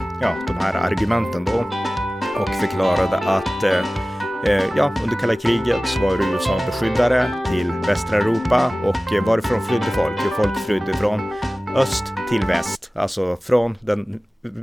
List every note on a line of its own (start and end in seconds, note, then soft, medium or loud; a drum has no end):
0.00 0.25 F2 medium
0.00 0.18 C4 medium
0.00 0.18 G4 medium
0.00 0.21 A4 medium
0.22 0.35 F3 medium
0.22 0.35 A3 medium
0.22 0.35 C4 medium
0.22 0.34 G4 medium
0.22 0.46 B4 medium
0.22 low agogo medium
0.35 0.51 A3 soft
0.35 0.50 C4 soft
0.35 0.50 G4 medium
0.47 0.66 F3 medium
0.47 0.59 A4 medium
0.47 kick medium
0.60 muted clean electric guitar stroke medium
0.60 snare medium
0.60 low agogo medium
0.72 1.30 F2 medium
0.72 0.87 F3 medium
0.72 0.88 A3 medium
0.72 0.89 C4 medium
0.72 0.89 G4 medium
0.72 0.96 A4 medium
0.97 kick medium
0.97 snare medium
0.97 low agogo medium
1.10 1.34 C5 medium
1.22 1.37 F3 medium
1.22 1.38 A3 medium
1.22 1.38 C4 medium
1.22 1.38 G4 medium
1.47 2.24 G2 medium
1.47 1.62 B3 medium
1.47 1.62 D4 medium
1.47 1.63 G4 medium
1.47 1.71 A4 medium
1.47 kick medium
1.47 snare medium
1.47 low agogo medium
1.71 1.84 B3 medium
1.71 1.84 D4 soft
1.71 1.84 G4 medium
1.71 1.82 G4 medium
1.71 1.84 G4 medium
1.71 1.84 B4 medium
1.83 2.00 D4 soft
1.83 1.99 G4 soft
1.83 2.20 G4 medium
1.83 1.96 A4 medium
1.83 2.23 B4 medium
1.83 snare medium
1.83 low agogo medium
1.97 2.21 B4 medium
1.97 kick medium
2.21 2.34 B3 medium
2.21 2.35 D4 medium
2.21 2.46 F4 medium
2.21 2.33 G4 medium
2.21 2.46 A4 medium
2.21 2.34 C5 medium
2.21 snare medium
2.21 low agogo medium
2.34 2.50 D4 soft
2.34 2.49 G4 medium
2.34 2.46 D5 medium
2.46 2.66 G3 medium
2.46 2.82 D4 medium
2.46 2.82 G4 medium
2.46 2.59 B4 medium
2.46 kick medium
2.59 2.84 A4 medium
2.59 snare medium
2.59 low agogo medium
2.71 3.29 G2 medium
2.71 2.87 B3 medium
2.71 2.87 D4 medium
2.71 2.88 G4 medium
2.83 3.19 E4 medium
2.83 3.21 G4 medium
2.83 3.08 G4 medium
2.96 kick medium
2.96 snare medium
2.96 low agogo medium
3.21 3.37 B3 medium
3.21 3.37 D4 medium
3.21 3.45 F4 medium
3.21 3.38 G4 medium
3.21 3.34 A4 medium
3.21 3.45 A4 medium
3.34 3.58 G4 medium
3.46 4.23 G2 medium
3.46 3.70 G4 medium
3.46 3.70 B4 medium
3.46 kick medium
3.46 snare medium
3.46 low agogo medium
3.70 3.84 B3 medium
3.70 3.84 D4 medium
3.70 3.83 G4 medium
3.70 3.95 A4 medium
3.70 5.17 B4 medium
3.70 5.17 D5 medium
3.83 4.00 D4 soft
3.83 3.99 G4 soft
3.83 snare soft
3.83 low agogo medium
3.96 4.20 A4 medium
3.96 kick medium
4.20 4.34 B3 medium
4.20 4.34 D4 medium
4.20 4.33 G4 medium
4.20 4.45 B4 medium
4.20 low agogo medium
4.34 4.50 D4 soft
4.34 4.49 G4 medium
4.46 4.65 G3 medium
4.46 4.59 A4 medium
4.46 kick medium
4.59 4.71 G4 medium
4.59 snare medium
4.59 low agogo medium
4.71 5.29 G2 medium
4.71 4.87 B3 medium
4.71 4.87 D4 medium
4.71 4.88 G4 medium
4.71 4.95 A4 medium
4.96 kick medium
4.96 snare medium
4.96 low agogo medium
5.08 5.32 B4 medium
5.21 5.36 B3 medium
5.21 5.37 D4 medium
5.21 5.37 G4 medium
5.21 snare soft
5.45 6.23 C2 medium
5.45 5.62 E3 medium
5.45 5.62 C4 medium
5.45 5.62 E4 medium
5.45 5.62 G4 medium
5.45 5.69 A4 medium
5.45 kick medium
5.45 snare medium
5.45 low agogo medium
5.71 5.84 E3 medium
5.71 5.85 C4 medium
5.71 5.85 E4 soft
5.71 5.77 F4 medium
5.71 5.83 G4 medium
5.71 5.78 A4 medium
5.83 6.00 C4 soft
5.83 6.00 E4 soft
5.83 5.99 G4 soft
5.83 6.19 G4 medium
5.83 5.95 A4 medium
5.83 6.22 B4 medium
5.83 snare medium
5.83 low agogo medium
5.96 6.20 B4 medium
5.96 kick medium
6.09 snare soft
6.20 6.34 E3 medium
6.20 6.35 C4 medium
6.20 6.35 E4 medium
6.20 6.34 G4 medium
6.20 6.45 A4 medium
6.20 6.32 C5 medium
6.20 6.45 C5 medium
6.20 snare medium
6.20 low agogo medium
6.33 6.50 E4 soft
6.33 6.49 G4 soft
6.33 6.45 D5 medium
6.37 6.50 C4 soft
6.45 6.65 C3 medium
6.45 6.58 C5 medium
6.45 6.81 C5 medium
6.45 6.81 E5 medium
6.45 kick medium
6.58 6.82 A4 medium
6.58 snare medium
6.58 low agogo medium
6.71 7.29 C2 medium
6.71 6.86 E3 soft
6.71 6.87 C4 medium
6.71 6.87 E4 medium
6.71 6.87 G4 medium
6.82 7.07 G4 medium
6.82 7.18 A4 medium
6.82 7.22 C5 medium
6.95 kick medium
6.95 snare medium
6.95 low agogo medium
7.20 7.37 E3 medium
7.20 8.17 C4 medium
7.20 7.37 C4 soft
7.20 7.37 E4 medium
7.20 8.17 G4 medium
7.20 7.37 G4 medium
7.20 7.32 A4 medium
7.33 7.57 G4 medium
7.45 8.22 F2 medium
7.45 7.61 F3 medium
7.45 7.61 A3 medium
7.45 7.62 C4 medium
7.45 7.61 G4 medium
7.45 kick medium
7.45 snare medium
7.45 low agogo medium
7.58 snare soft
7.69 7.83 F3 medium
7.69 7.84 A3 medium
7.69 7.83 C4 soft
7.69 7.83 G4 medium
7.69 7.94 A4 medium
7.83 7.99 A3 soft
7.83 7.98 G4 soft
7.83 muted nylon-string guitar stroke soft
7.83 snare medium
7.83 low agogo medium
7.95 8.19 A4 medium
7.95 kick medium
8.08 snare soft
8.20 8.33 F3 medium
8.20 8.33 A3 medium
8.20 8.33 C4 medium
8.20 8.32 G4 medium
8.20 8.44 A4 medium
8.20 low agogo medium
8.33 8.48 A3 soft
8.33 8.48 C4 medium
8.33 8.48 G4 medium
8.33 snare soft
8.45 8.64 F3 medium
8.45 8.57 A4 medium
8.45 kick medium
8.57 8.69 F4 medium
8.57 snare medium
8.57 low agogo medium
8.70 9.27 F2 medium
8.70 8.85 F3 medium
8.70 8.85 A3 medium
8.70 8.86 C4 medium
8.70 8.86 G4 medium
8.70 8.93 A4 medium
8.94 kick medium
8.94 snare medium
8.94 low agogo medium
9.07 9.31 C5 medium
9.19 9.35 F3 medium
9.19 9.35 A3 medium
9.19 9.35 C4 medium
9.19 9.36 G4 medium
9.44 10.21 G2 medium
9.44 9.59 B3 medium
9.44 9.60 G4 medium
9.44 9.68 A4 medium
9.44 muted nylon-string guitar stroke medium
9.44 kick medium
9.44 snare medium
9.44 low agogo medium
9.69 9.82 B3 soft
9.69 9.81 D4 soft
9.69 9.74 F4 medium
9.69 9.81 G4 medium
9.69 9.80 G4 medium
9.69 9.74 A4 medium
9.81 9.97 D4 soft
9.81 9.96 G4 medium
9.81 10.16 G4 medium
9.81 9.93 A4 medium
9.81 10.16 B4 medium
9.81 snare medium
9.81 low agogo medium
9.94 10.18 B4 medium
9.94 kick medium
10.17 10.31 B3 medium
10.17 10.32 D4 medium
10.17 12.75 G4 medium
10.17 10.30 G4 medium
10.17 12.75 B4 medium
10.17 10.31 C5 medium
10.17 snare medium
10.17 low agogo medium
10.31 10.47 D4 soft
10.31 10.46 G4 soft
10.31 10.43 D5 medium
10.43 10.63 G3 medium
10.43 10.56 B4 medium
10.43 kick medium
10.56 snare medium
10.56 low agogo medium
10.67 11.26 G2 medium
10.67 10.83 B3 soft
10.67 10.84 D4 medium
10.67 10.84 G4 medium
10.81 11.05 G4 medium
10.93 kick medium
10.93 snare medium
10.93 low agogo medium
11.18 11.33 B3 medium
11.18 11.34 D4 medium
11.18 11.34 G4 medium
11.18 11.30 A4 medium
11.31 11.54 G4 medium
11.42 12.19 G2 medium
11.42 kick medium
11.42 snare medium
11.42 low agogo medium
11.67 11.80 B3 medium
11.67 11.81 D4 medium
11.67 11.79 G4 medium
11.67 11.91 A4 medium
11.80 11.96 D4 soft
11.80 11.95 G4 soft
11.80 snare medium
11.80 low agogo medium
11.92 12.16 A4 medium
11.92 kick medium
12.17 12.30 B3 medium
12.17 12.30 D4 medium
12.17 12.29 G4 medium
12.17 12.40 B4 medium
12.17 low agogo medium
12.30 12.45 D4 soft
12.30 12.44 G4 medium
12.41 12.60 G3 medium
12.41 12.54 A4 medium
12.41 kick medium
12.54 12.65 G4 medium
12.54 snare medium
12.54 low agogo medium
12.65 12.75 G2 medium
12.65 12.75 B3 medium
12.65 12.75 D4 medium
12.65 12.75 G4 medium
12.65 12.75 A4 medium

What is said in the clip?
ja, de här argumenten då och förklarade att eh, eh, ja, under kalla kriget så var USA en beskyddare till västra Europa och varifrån flydde folk? Folk flydde från öst till väst, alltså från den